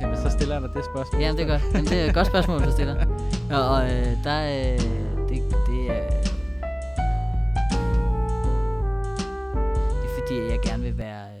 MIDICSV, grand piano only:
0, 0, Header, 1, 2, 480
1, 0, Start_track
1, 0, Tempo, 731707
1, 1701, Time_signature, 4, 2, 24, 8
1, 7226, End_track
2, 0, Start_track
2, 0, Title_t, "Grand piano"
2, 0, Program_c, 0, 0
2, 19, Note_on_c, 0, 55, 58
2, 22, Note_on_c, 0, 57, 53
2, 23, Note_on_c, 0, 75, 93
2, 24, Note_on_c, 0, 63, 62
2, 499, Note_on_c, 0, 71, 89
2, 516, Note_off_c, 0, 75, 0
2, 713, Note_off_c, 0, 55, 0
2, 715, Note_off_c, 0, 57, 0
2, 716, Note_off_c, 0, 63, 0
2, 744, Note_on_c, 0, 69, 107
2, 747, Note_off_c, 0, 71, 0
2, 1063, Note_on_c, 0, 67, 83
2, 1072, Note_off_c, 0, 69, 0
2, 1219, Note_on_c, 0, 55, 46
2, 1221, Note_on_c, 0, 57, 50
2, 1223, Note_on_c, 0, 63, 53
2, 1223, Note_on_c, 0, 69, 88
2, 1226, Note_off_c, 0, 67, 0
2, 1277, Note_off_c, 0, 69, 0
2, 1436, Note_off_c, 0, 55, 0
2, 1437, Note_off_c, 0, 57, 0
2, 1438, Note_off_c, 0, 63, 0
2, 1464, Note_on_c, 0, 71, 93
2, 1696, Note_on_c, 0, 52, 60
2, 1703, Note_on_c, 0, 58, 58
2, 1705, Note_on_c, 0, 62, 60
2, 1706, Note_on_c, 0, 70, 94
2, 1710, Note_off_c, 0, 71, 0
2, 2001, Note_off_c, 0, 70, 0
2, 2027, Note_on_c, 0, 68, 80
2, 2337, Note_off_c, 0, 68, 0
2, 2347, Note_on_c, 0, 68, 91
2, 2409, Note_off_c, 0, 52, 0
2, 2411, Note_off_c, 0, 58, 0
2, 2414, Note_off_c, 0, 62, 0
2, 2419, Note_on_c, 0, 52, 49
2, 2421, Note_on_c, 0, 58, 49
2, 2424, Note_on_c, 0, 62, 60
2, 2636, Note_off_c, 0, 52, 0
2, 2637, Note_off_c, 0, 58, 0
2, 2638, Note_off_c, 0, 62, 0
2, 3038, Note_off_c, 0, 68, 0
2, 3131, Note_on_c, 0, 55, 54
2, 3140, Note_on_c, 0, 58, 50
2, 3144, Note_on_c, 0, 64, 64
2, 3392, Note_on_c, 0, 67, 82
2, 3592, Note_off_c, 0, 55, 0
2, 3597, Note_off_c, 0, 58, 0
2, 3598, Note_off_c, 0, 64, 0
2, 3627, Note_on_c, 0, 71, 83
2, 3633, Note_off_c, 0, 67, 0
2, 3847, Note_off_c, 0, 71, 0
2, 3857, Note_on_c, 0, 54, 59
2, 3858, Note_on_c, 0, 57, 52
2, 3861, Note_on_c, 0, 62, 73
2, 3866, Note_on_c, 0, 74, 101
2, 4348, Note_on_c, 0, 76, 93
2, 4358, Note_off_c, 0, 74, 0
2, 4582, Note_on_c, 0, 78, 112
2, 4591, Note_off_c, 0, 76, 0
2, 4961, Note_on_c, 0, 79, 104
2, 4977, Note_off_c, 0, 78, 0
2, 5033, Note_off_c, 0, 54, 0
2, 5033, Note_off_c, 0, 57, 0
2, 5035, Note_off_c, 0, 62, 0
2, 5058, Note_on_c, 0, 56, 60
2, 5058, Note_on_c, 0, 80, 98
2, 5060, Note_on_c, 0, 61, 59
2, 5061, Note_on_c, 0, 60, 51
2, 5062, Note_off_c, 0, 79, 0
2, 5066, Note_on_c, 0, 63, 66
2, 5397, Note_off_c, 0, 56, 0
2, 5398, Note_off_c, 0, 61, 0
2, 5399, Note_off_c, 0, 60, 0
2, 5401, Note_off_c, 0, 63, 0
2, 5513, Note_off_c, 0, 80, 0
2, 5536, Note_on_c, 0, 55, 59
2, 5542, Note_on_c, 0, 60, 54
2, 5544, Note_on_c, 0, 62, 52
2, 5547, Note_on_c, 0, 71, 61
2, 5894, Note_off_c, 0, 55, 0
2, 5897, Note_off_c, 0, 60, 0
2, 5898, Note_off_c, 0, 62, 0
2, 5899, Note_off_c, 0, 71, 0
2, 6254, Note_on_c, 0, 55, 64
2, 6261, Note_on_c, 0, 60, 60
2, 6264, Note_on_c, 0, 67, 74
2, 6265, Note_on_c, 0, 62, 63
2, 6939, Note_off_c, 0, 55, 0
2, 6943, Note_off_c, 0, 60, 0
2, 6944, Note_off_c, 0, 62, 0
2, 6944, Note_off_c, 0, 67, 0
2, 7226, End_track
0, 0, End_of_file